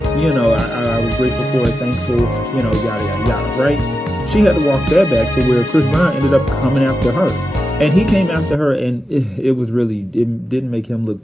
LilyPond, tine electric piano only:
\new Staff \with { instrumentName = "Tine electric piano" } { \time 4/4 \key aes \mixolydian \tempo 4 = 112 <aes des' ees' aes'>1 | <bes des' ees' ges'>2 <bes des' ees' aes'>2 | <aes des' ees' g' aes'>2.~ <aes des' ees' g' aes'>8 <aes des' ees' bes'>8 | <bes des' ees' ges'>2 <bes des' ees' aes'>2 | }